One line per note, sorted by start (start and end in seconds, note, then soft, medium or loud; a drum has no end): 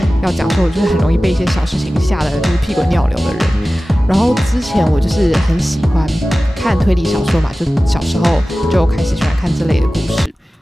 0.02 0.22 A1 loud
0.02 0.17 A3 loud
0.02 0.17 C#4 medium
0.02 0.17 E4 medium
0.02 0.17 G#4 medium
0.02 0.17 B4 loud
0.02 kick loud
0.02 closed hi-hat medium
0.27 0.37 E2 medium
0.27 open hi-hat loud
0.40 0.49 A2 medium
0.40 0.52 A3 medium
0.40 0.52 C#4 medium
0.40 0.52 E4 medium
0.40 0.52 G#4 medium
0.40 0.52 B4 medium
0.40 closed hi-hat medium
0.51 kick loud
0.51 clap loud
0.51 closed hi-hat medium
0.75 0.87 A3 medium
0.75 0.87 C#4 medium
0.75 0.87 E4 medium
0.75 0.87 G#4 medium
0.75 0.87 B4 medium
0.75 muted fingered electric bass stroke soft
0.75 open hi-hat medium
0.88 0.98 E2 medium
0.88 1.09 A3 medium
0.88 1.09 C#4 medium
0.88 1.09 E4 medium
0.88 1.09 G#4 medium
0.88 1.09 B4 medium
0.88 closed hi-hat medium
0.99 muted fingered electric bass stroke soft
0.99 kick loud
0.99 closed hi-hat medium
1.13 1.22 A2 loud
1.23 1.38 A3 medium
1.23 1.38 C#4 medium
1.23 1.38 E4 medium
1.23 1.38 G#4 medium
1.23 1.38 B4 medium
1.23 kick medium
1.23 open hi-hat loud
1.37 1.46 A1 medium
1.37 closed hi-hat medium
1.48 kick loud
1.48 clap loud
1.48 closed hi-hat medium
1.72 2.05 D2 medium
1.72 open hi-hat medium
1.85 closed hi-hat medium
1.96 2.10 A3 loud
1.96 2.10 D4 medium
1.96 2.11 E4 medium
1.96 2.11 F#4 medium
1.96 2.11 C#5 loud
1.96 kick loud
1.96 closed hi-hat medium
2.21 2.31 A1 medium
2.21 open hi-hat loud
2.33 2.42 A1 medium
2.33 2.45 A3 medium
2.33 2.45 D4 medium
2.33 2.46 E4 medium
2.33 2.46 F#4 medium
2.33 2.46 C#5 medium
2.33 closed hi-hat medium
2.44 kick loud
2.44 clap loud
2.44 closed hi-hat medium
2.68 2.80 B3 medium
2.68 2.80 D4 medium
2.68 2.80 F#4 medium
2.68 2.81 G#4 medium
2.68 2.81 C#5 medium
2.68 muted fingered electric bass stroke soft
2.68 open hi-hat medium
2.82 2.91 E2 medium
2.82 3.02 B3 medium
2.82 3.02 D4 medium
2.82 3.02 F#4 medium
2.82 3.02 G#4 medium
2.82 3.03 C#5 medium
2.82 kick medium
2.82 closed hi-hat medium
2.93 3.03 E1 loud
2.93 kick loud
2.93 closed hi-hat medium
3.07 muted fingered electric bass stroke soft
3.17 3.28 E2 medium
3.17 3.31 B3 medium
3.17 3.31 D4 medium
3.17 3.31 F#4 medium
3.17 3.31 G#4 medium
3.17 3.32 C#5 medium
3.17 open hi-hat loud
3.31 muted fingered electric bass stroke soft
3.31 closed hi-hat medium
3.41 3.52 B1 medium
3.41 kick loud
3.41 clap loud
3.41 closed hi-hat medium
3.55 3.63 G#2 medium
3.65 3.76 E2 medium
3.65 open hi-hat medium
3.79 closed hi-hat medium
3.89 4.09 A1 loud
3.89 4.04 A3 medium
3.89 4.04 C#4 medium
3.89 4.04 E4 medium
3.89 4.04 G#4 medium
3.89 4.04 B4 loud
3.89 kick loud
3.89 closed hi-hat medium
4.14 4.25 E2 loud
4.14 open hi-hat loud
4.27 4.36 A2 loud
4.27 4.39 A3 medium
4.27 4.39 C#4 medium
4.27 4.39 E4 medium
4.27 4.39 G#4 medium
4.27 4.39 B4 medium
4.27 closed hi-hat medium
4.38 kick loud
4.38 clap loud
4.38 closed hi-hat medium
4.62 4.74 A3 medium
4.62 4.74 C#4 medium
4.62 4.74 E4 medium
4.62 4.74 G#4 medium
4.62 4.74 B4 medium
4.62 muted fingered electric bass stroke soft
4.62 open hi-hat loud
4.75 4.84 E2 medium
4.75 4.96 A3 medium
4.75 4.96 C#4 medium
4.75 4.96 E4 medium
4.75 4.96 G#4 medium
4.75 4.96 B4 medium
4.75 closed hi-hat soft
4.86 muted fingered electric bass stroke soft
4.86 kick loud
4.86 closed hi-hat medium
5.00 5.09 A2 medium
5.10 5.25 A3 medium
5.10 5.25 C#4 medium
5.10 5.25 E4 medium
5.10 5.25 G#4 medium
5.10 5.25 B4 medium
5.10 kick medium
5.10 open hi-hat loud
5.24 5.33 A1 medium
5.24 closed hi-hat soft
5.35 kick loud
5.35 clap loud
5.35 closed hi-hat medium
5.59 5.92 D2 loud
5.59 open hi-hat medium
5.73 closed hi-hat soft
5.83 5.97 A3 loud
5.83 5.98 D4 medium
5.83 5.98 E4 medium
5.83 5.98 F#4 medium
5.83 5.98 C#5 loud
5.83 kick loud
5.83 closed hi-hat medium
6.08 6.18 A1 medium
6.08 open hi-hat loud
6.21 6.30 A1 loud
6.21 6.33 A3 medium
6.21 6.33 D4 medium
6.21 6.33 E4 medium
6.21 6.33 F#4 medium
6.21 6.33 C#5 medium
6.21 closed hi-hat soft
6.32 kick loud
6.32 clap loud
6.32 closed hi-hat medium
6.56 6.68 B3 medium
6.56 6.68 D4 medium
6.56 6.68 F#4 medium
6.56 6.68 G#4 medium
6.56 6.68 C#5 medium
6.56 muted fingered electric bass stroke soft
6.56 open hi-hat medium
6.69 6.78 E2 medium
6.69 6.89 B3 medium
6.69 6.90 D4 medium
6.69 6.90 F#4 medium
6.69 6.90 G#4 medium
6.69 6.90 C#5 medium
6.69 kick medium
6.69 closed hi-hat soft
6.80 6.91 E1 loud
6.80 kick loud
6.80 closed hi-hat medium
6.94 muted fingered electric bass stroke soft
7.04 7.20 G#2 loud
7.04 7.19 B3 medium
7.04 7.19 D4 medium
7.04 7.19 F#4 medium
7.04 7.19 G#4 medium
7.04 7.19 C#5 medium
7.04 open hi-hat loud
7.18 7.26 D2 medium
7.18 closed hi-hat soft
7.29 kick loud
7.29 clap loud
7.29 closed hi-hat medium
7.53 muted fingered electric bass stroke soft
7.53 open hi-hat medium
7.66 7.75 C#3 loud
7.66 closed hi-hat soft
7.77 7.96 A1 loud
7.77 7.91 A3 loud
7.77 7.91 C#4 medium
7.77 7.91 E4 medium
7.77 7.91 G#4 medium
7.77 7.91 B4 loud
7.77 kick loud
7.77 closed hi-hat medium
8.01 8.12 E2 medium
8.01 open hi-hat loud
8.14 8.23 A2 loud
8.14 8.26 A3 medium
8.14 8.26 C#4 medium
8.14 8.26 E4 medium
8.14 8.26 G#4 medium
8.14 8.26 B4 medium
8.14 closed hi-hat soft
8.25 kick loud
8.25 clap loud
8.25 closed hi-hat medium
8.49 8.61 A3 medium
8.49 8.61 C#4 medium
8.49 8.61 E4 medium
8.49 8.61 G#4 medium
8.49 8.61 B4 medium
8.49 muted fingered electric bass stroke soft
8.49 open hi-hat medium
8.62 8.71 E2 medium
8.62 8.83 A3 medium
8.62 8.83 C#4 medium
8.62 8.83 E4 medium
8.62 8.83 G#4 medium
8.62 8.83 B4 medium
8.62 closed hi-hat soft
8.74 kick loud
8.74 closed hi-hat medium
8.87 8.96 A2 medium
8.98 9.12 A3 medium
8.98 9.12 C#4 medium
8.98 9.12 E4 medium
8.98 9.12 G#4 medium
8.98 9.12 B4 medium
8.98 kick medium
8.98 open hi-hat loud
9.12 9.20 A1 loud
9.12 closed hi-hat soft
9.22 kick loud
9.22 clap loud
9.22 closed hi-hat medium
9.46 9.79 D2 loud
9.46 open hi-hat medium
9.60 closed hi-hat soft
9.70 9.85 A3 loud
9.70 9.85 D4 medium
9.70 9.85 E4 medium
9.70 9.85 F#4 medium
9.70 9.85 C#5 loud
9.70 kick loud
9.70 closed hi-hat medium
9.95 10.05 A1 loud
9.95 open hi-hat loud
10.08 10.17 A1 loud
10.08 10.20 A3 medium
10.08 10.20 D4 medium
10.08 10.20 E4 medium
10.08 10.20 F#4 medium
10.08 10.20 C#5 medium
10.08 closed hi-hat medium
10.19 kick loud
10.19 clap loud
10.19 closed hi-hat medium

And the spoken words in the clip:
要讲说，我就是很容易被一些小事情吓得就是屁滚尿流的人。然后之前我就是很喜欢看推理小说嘛，就小时候就开始喜欢看这类的故事。